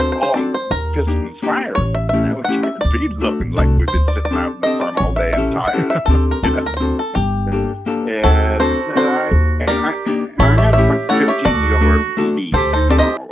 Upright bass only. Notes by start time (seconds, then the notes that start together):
Already playing: D2
0.71 D#2
1.78 A1
2.85 D2
3.40 A1
3.58 C2
3.77 D2
3.94 D2
5.00 A1
6.07 D2
6.43 D2
7.16 G1
8.24 D2
9.31 D#2
10.39 A1
11.45 D2
12.52 D2